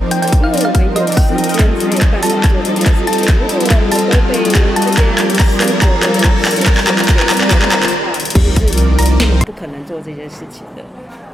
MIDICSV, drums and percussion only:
0, 0, Header, 1, 2, 480
1, 0, Start_track
1, 0, Key_signature, -3, "minor"
1, 0, Tempo, 422535
1, 1811, Time_signature, 4, 2, 24, 8
1, 10722, End_track
2, 0, Start_track
2, 0, Title_t, "Drums"
2, 128, Note_on_c, 9, 42, 63
2, 241, Note_off_c, 9, 42, 0
2, 256, Note_on_c, 9, 42, 47
2, 313, Note_off_c, 9, 42, 0
2, 313, Note_on_c, 9, 42, 58
2, 369, Note_on_c, 9, 36, 99
2, 370, Note_off_c, 9, 42, 0
2, 370, Note_on_c, 9, 42, 72
2, 483, Note_off_c, 9, 36, 0
2, 483, Note_off_c, 9, 42, 0
2, 609, Note_on_c, 9, 42, 44
2, 653, Note_off_c, 9, 42, 0
2, 653, Note_on_c, 9, 42, 57
2, 689, Note_off_c, 9, 42, 0
2, 689, Note_on_c, 9, 42, 76
2, 803, Note_off_c, 9, 42, 0
2, 848, Note_on_c, 9, 42, 70
2, 849, Note_on_c, 9, 36, 94
2, 962, Note_off_c, 9, 42, 0
2, 963, Note_off_c, 9, 36, 0
2, 1091, Note_on_c, 9, 42, 58
2, 1204, Note_off_c, 9, 42, 0
2, 1218, Note_on_c, 9, 42, 46
2, 1273, Note_off_c, 9, 42, 0
2, 1273, Note_on_c, 9, 42, 61
2, 1329, Note_on_c, 9, 36, 94
2, 1330, Note_off_c, 9, 42, 0
2, 1330, Note_on_c, 9, 42, 73
2, 1443, Note_off_c, 9, 36, 0
2, 1444, Note_off_c, 9, 42, 0
2, 1570, Note_on_c, 9, 42, 46
2, 1633, Note_off_c, 9, 42, 0
2, 1633, Note_on_c, 9, 42, 60
2, 1696, Note_off_c, 9, 42, 0
2, 1696, Note_on_c, 9, 42, 47
2, 1751, Note_off_c, 9, 42, 0
2, 1751, Note_on_c, 9, 42, 59
2, 1808, Note_off_c, 9, 42, 0
2, 1808, Note_on_c, 9, 39, 48
2, 1808, Note_on_c, 9, 42, 74
2, 1809, Note_on_c, 9, 36, 92
2, 1922, Note_off_c, 9, 39, 0
2, 1922, Note_off_c, 9, 42, 0
2, 1923, Note_off_c, 9, 36, 0
2, 2049, Note_on_c, 9, 42, 62
2, 2163, Note_off_c, 9, 42, 0
2, 2177, Note_on_c, 9, 42, 47
2, 2232, Note_off_c, 9, 42, 0
2, 2232, Note_on_c, 9, 42, 61
2, 2288, Note_off_c, 9, 42, 0
2, 2288, Note_on_c, 9, 39, 50
2, 2288, Note_on_c, 9, 42, 72
2, 2290, Note_on_c, 9, 36, 100
2, 2402, Note_off_c, 9, 39, 0
2, 2402, Note_off_c, 9, 42, 0
2, 2403, Note_off_c, 9, 36, 0
2, 2529, Note_on_c, 9, 46, 91
2, 2572, Note_on_c, 9, 42, 59
2, 2608, Note_off_c, 9, 42, 0
2, 2608, Note_on_c, 9, 42, 74
2, 2642, Note_off_c, 9, 46, 0
2, 2722, Note_off_c, 9, 42, 0
2, 2769, Note_on_c, 9, 39, 50
2, 2769, Note_on_c, 9, 42, 70
2, 2770, Note_on_c, 9, 36, 100
2, 2883, Note_off_c, 9, 39, 0
2, 2883, Note_off_c, 9, 42, 0
2, 2884, Note_off_c, 9, 36, 0
2, 3010, Note_on_c, 9, 42, 61
2, 3124, Note_off_c, 9, 42, 0
2, 3138, Note_on_c, 9, 42, 44
2, 3193, Note_off_c, 9, 42, 0
2, 3193, Note_on_c, 9, 42, 59
2, 3250, Note_off_c, 9, 42, 0
2, 3250, Note_on_c, 9, 36, 95
2, 3250, Note_on_c, 9, 39, 54
2, 3250, Note_on_c, 9, 42, 73
2, 3363, Note_off_c, 9, 36, 0
2, 3364, Note_off_c, 9, 39, 0
2, 3364, Note_off_c, 9, 42, 0
2, 3490, Note_on_c, 9, 42, 47
2, 3554, Note_off_c, 9, 42, 0
2, 3554, Note_on_c, 9, 42, 62
2, 3617, Note_off_c, 9, 42, 0
2, 3617, Note_on_c, 9, 42, 49
2, 3671, Note_off_c, 9, 42, 0
2, 3671, Note_on_c, 9, 42, 64
2, 3727, Note_off_c, 9, 42, 0
2, 3727, Note_on_c, 9, 39, 58
2, 3727, Note_on_c, 9, 42, 75
2, 3730, Note_on_c, 9, 36, 100
2, 3841, Note_off_c, 9, 39, 0
2, 3841, Note_off_c, 9, 42, 0
2, 3843, Note_off_c, 9, 36, 0
2, 3967, Note_on_c, 9, 42, 64
2, 4081, Note_off_c, 9, 42, 0
2, 4095, Note_on_c, 9, 42, 47
2, 4152, Note_off_c, 9, 42, 0
2, 4152, Note_on_c, 9, 42, 64
2, 4207, Note_off_c, 9, 42, 0
2, 4207, Note_on_c, 9, 39, 62
2, 4207, Note_on_c, 9, 42, 78
2, 4209, Note_on_c, 9, 36, 104
2, 4320, Note_off_c, 9, 39, 0
2, 4320, Note_off_c, 9, 42, 0
2, 4323, Note_off_c, 9, 36, 0
2, 4448, Note_on_c, 9, 46, 94
2, 4492, Note_on_c, 9, 42, 64
2, 4528, Note_off_c, 9, 42, 0
2, 4528, Note_on_c, 9, 42, 77
2, 4561, Note_off_c, 9, 46, 0
2, 4642, Note_off_c, 9, 42, 0
2, 4688, Note_on_c, 9, 39, 62
2, 4688, Note_on_c, 9, 42, 76
2, 4690, Note_on_c, 9, 36, 95
2, 4802, Note_off_c, 9, 39, 0
2, 4802, Note_off_c, 9, 42, 0
2, 4803, Note_off_c, 9, 36, 0
2, 4928, Note_on_c, 9, 42, 66
2, 5042, Note_off_c, 9, 42, 0
2, 5056, Note_on_c, 9, 42, 50
2, 5113, Note_off_c, 9, 42, 0
2, 5113, Note_on_c, 9, 42, 64
2, 5169, Note_on_c, 9, 36, 92
2, 5170, Note_off_c, 9, 42, 0
2, 5170, Note_on_c, 9, 39, 70
2, 5170, Note_on_c, 9, 42, 77
2, 5283, Note_off_c, 9, 36, 0
2, 5283, Note_off_c, 9, 39, 0
2, 5283, Note_off_c, 9, 42, 0
2, 5411, Note_on_c, 9, 42, 51
2, 5475, Note_off_c, 9, 42, 0
2, 5475, Note_on_c, 9, 42, 65
2, 5538, Note_off_c, 9, 42, 0
2, 5538, Note_on_c, 9, 42, 50
2, 5595, Note_off_c, 9, 42, 0
2, 5595, Note_on_c, 9, 42, 66
2, 5649, Note_on_c, 9, 36, 95
2, 5651, Note_off_c, 9, 42, 0
2, 5651, Note_on_c, 9, 39, 73
2, 5651, Note_on_c, 9, 42, 79
2, 5763, Note_off_c, 9, 36, 0
2, 5765, Note_off_c, 9, 39, 0
2, 5765, Note_off_c, 9, 42, 0
2, 5889, Note_on_c, 9, 39, 74
2, 5889, Note_on_c, 9, 42, 66
2, 6003, Note_off_c, 9, 39, 0
2, 6003, Note_off_c, 9, 42, 0
2, 6018, Note_on_c, 9, 42, 53
2, 6073, Note_off_c, 9, 42, 0
2, 6073, Note_on_c, 9, 42, 66
2, 6129, Note_off_c, 9, 42, 0
2, 6129, Note_on_c, 9, 36, 102
2, 6129, Note_on_c, 9, 39, 79
2, 6129, Note_on_c, 9, 42, 82
2, 6242, Note_off_c, 9, 39, 0
2, 6242, Note_off_c, 9, 42, 0
2, 6243, Note_off_c, 9, 36, 0
2, 6369, Note_on_c, 9, 39, 79
2, 6369, Note_on_c, 9, 46, 97
2, 6411, Note_on_c, 9, 42, 66
2, 6448, Note_off_c, 9, 42, 0
2, 6448, Note_on_c, 9, 42, 84
2, 6482, Note_off_c, 9, 39, 0
2, 6482, Note_off_c, 9, 46, 0
2, 6561, Note_off_c, 9, 42, 0
2, 6608, Note_on_c, 9, 39, 81
2, 6608, Note_on_c, 9, 42, 77
2, 6609, Note_on_c, 9, 36, 104
2, 6722, Note_off_c, 9, 39, 0
2, 6722, Note_off_c, 9, 42, 0
2, 6723, Note_off_c, 9, 36, 0
2, 6850, Note_on_c, 9, 39, 83
2, 6850, Note_on_c, 9, 42, 70
2, 6963, Note_off_c, 9, 39, 0
2, 6963, Note_off_c, 9, 42, 0
2, 6977, Note_on_c, 9, 42, 49
2, 7034, Note_off_c, 9, 42, 0
2, 7034, Note_on_c, 9, 42, 69
2, 7089, Note_on_c, 9, 36, 93
2, 7090, Note_on_c, 9, 39, 86
2, 7148, Note_off_c, 9, 42, 0
2, 7203, Note_off_c, 9, 36, 0
2, 7203, Note_off_c, 9, 39, 0
2, 7330, Note_on_c, 9, 39, 91
2, 7330, Note_on_c, 9, 42, 52
2, 7393, Note_off_c, 9, 42, 0
2, 7393, Note_on_c, 9, 42, 67
2, 7444, Note_off_c, 9, 39, 0
2, 7456, Note_off_c, 9, 42, 0
2, 7456, Note_on_c, 9, 42, 52
2, 7513, Note_off_c, 9, 42, 0
2, 7513, Note_on_c, 9, 42, 71
2, 7567, Note_off_c, 9, 42, 0
2, 7567, Note_on_c, 9, 39, 96
2, 7567, Note_on_c, 9, 42, 85
2, 7569, Note_on_c, 9, 36, 96
2, 7681, Note_off_c, 9, 39, 0
2, 7681, Note_off_c, 9, 42, 0
2, 7683, Note_off_c, 9, 36, 0
2, 7696, Note_on_c, 9, 39, 84
2, 7809, Note_off_c, 9, 39, 0
2, 7809, Note_on_c, 9, 39, 99
2, 7809, Note_on_c, 9, 42, 68
2, 7922, Note_off_c, 9, 39, 0
2, 7922, Note_off_c, 9, 42, 0
2, 7937, Note_on_c, 9, 39, 85
2, 7937, Note_on_c, 9, 42, 52
2, 7992, Note_off_c, 9, 42, 0
2, 7992, Note_on_c, 9, 42, 70
2, 8049, Note_off_c, 9, 39, 0
2, 8049, Note_off_c, 9, 42, 0
2, 8049, Note_on_c, 9, 36, 104
2, 8049, Note_on_c, 9, 39, 100
2, 8049, Note_on_c, 9, 42, 83
2, 8163, Note_off_c, 9, 36, 0
2, 8163, Note_off_c, 9, 39, 0
2, 8163, Note_off_c, 9, 42, 0
2, 8176, Note_on_c, 9, 39, 91
2, 8289, Note_off_c, 9, 39, 0
2, 8289, Note_on_c, 9, 39, 99
2, 8289, Note_on_c, 9, 46, 93
2, 8332, Note_on_c, 9, 42, 70
2, 8370, Note_off_c, 9, 42, 0
2, 8370, Note_on_c, 9, 42, 85
2, 8402, Note_off_c, 9, 39, 0
2, 8402, Note_off_c, 9, 46, 0
2, 8417, Note_on_c, 9, 39, 93
2, 8483, Note_off_c, 9, 42, 0
2, 8529, Note_on_c, 9, 36, 104
2, 8530, Note_off_c, 9, 39, 0
2, 8530, Note_on_c, 9, 39, 98
2, 8530, Note_on_c, 9, 42, 81
2, 8642, Note_off_c, 9, 36, 0
2, 8643, Note_off_c, 9, 39, 0
2, 8643, Note_off_c, 9, 42, 0
2, 8658, Note_on_c, 9, 39, 94
2, 8769, Note_off_c, 9, 39, 0
2, 8769, Note_on_c, 9, 39, 109
2, 8769, Note_on_c, 9, 42, 71
2, 8882, Note_off_c, 9, 39, 0
2, 8882, Note_off_c, 9, 42, 0
2, 8896, Note_on_c, 9, 39, 94
2, 8896, Note_on_c, 9, 42, 55
2, 8953, Note_off_c, 9, 42, 0
2, 8953, Note_on_c, 9, 42, 68
2, 9009, Note_off_c, 9, 39, 0
2, 9067, Note_off_c, 9, 42, 0
2, 9250, Note_on_c, 9, 42, 58
2, 9312, Note_off_c, 9, 42, 0
2, 9312, Note_on_c, 9, 42, 65
2, 9376, Note_off_c, 9, 42, 0
2, 9376, Note_on_c, 9, 42, 81
2, 9433, Note_off_c, 9, 42, 0
2, 9433, Note_on_c, 9, 42, 87
2, 9489, Note_on_c, 9, 36, 121
2, 9489, Note_on_c, 9, 49, 106
2, 9546, Note_off_c, 9, 42, 0
2, 9603, Note_off_c, 9, 36, 0
2, 9603, Note_off_c, 9, 49, 0
2, 9729, Note_on_c, 9, 42, 68
2, 9730, Note_on_c, 9, 36, 107
2, 9842, Note_off_c, 9, 42, 0
2, 9843, Note_off_c, 9, 36, 0
2, 9856, Note_on_c, 9, 42, 54
2, 9913, Note_off_c, 9, 42, 0
2, 9913, Note_on_c, 9, 42, 70
2, 9969, Note_off_c, 9, 42, 0
2, 9969, Note_on_c, 9, 42, 79
2, 10083, Note_off_c, 9, 42, 0
2, 10208, Note_on_c, 9, 46, 91
2, 10252, Note_on_c, 9, 42, 68
2, 10289, Note_off_c, 9, 42, 0
2, 10289, Note_on_c, 9, 42, 84
2, 10321, Note_off_c, 9, 46, 0
2, 10402, Note_off_c, 9, 42, 0
2, 10450, Note_on_c, 9, 38, 115
2, 10450, Note_on_c, 9, 42, 82
2, 10563, Note_off_c, 9, 38, 0
2, 10563, Note_off_c, 9, 42, 0
2, 10722, End_track
0, 0, End_of_file